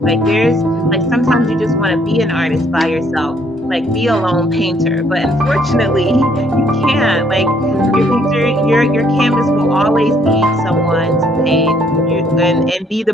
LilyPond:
<<
  \new Staff \with { instrumentName = "Felt piano" } { \time 4/4 \key d \dorian \tempo 4 = 95 << { \tuplet 3/2 { r8 e'4 } r4 <c''' e''' a'''>2 | \tuplet 3/2 { r8 e'4 } r4 \tuplet 3/2 { r8 e'4 } r4 | r16 d'''8 r2. r16 | r16 d'''8 r2. r16 |
r16 c'''8 r2. r16 | } \\ { r1 | r1 | f''8 c'''16 d''16 c''16 d''16 c'''16 d''16 f''16 d'''16 c'''16 d''16 c''16 d''16 c'''16 d''16 | g''8 b''16 d''16 c''16 d''16 b''16 d''16 g''16 d'''16 b''16 d''16 c''16 d''16 b''16 d''16 |
e''8 a''16 c''16 b'16 c''16 a''16 c''16 e''16 c'''16 a''16 c''16 b'16 c''16 a''16 c''16 | } >> }
  \new Staff \with { instrumentName = "Felt piano" } { \clef bass \time 4/4 \key d \dorian \tuplet 3/2 { a,4 e8 e'8 e8 c'8 e8 e'8 e8 e'8 e8 c'8 } | \tuplet 3/2 { f,4 c8 e'8 c8 c'8 a,4 e8 e'8 e8 cis'8 } | \tuplet 3/2 { d,4 a,8~ a,8 a,8 c'8 a,4 a,8~ a,8 a,8 c'8 } | \tuplet 3/2 { g,4 d8~ d8 d8 b8 d4 d8~ d8 d8 b8 } |
\tuplet 3/2 { a,4 e8~ e8 e8 c'8 e4 e8~ e8 e8 c'8 } | }
>>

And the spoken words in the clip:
Like there's like sometimes you just want to be an artist by yourself like be a lone painter but unfortunately you can't like your Mhm. painter your your canvas will always need someone to paint you and and be the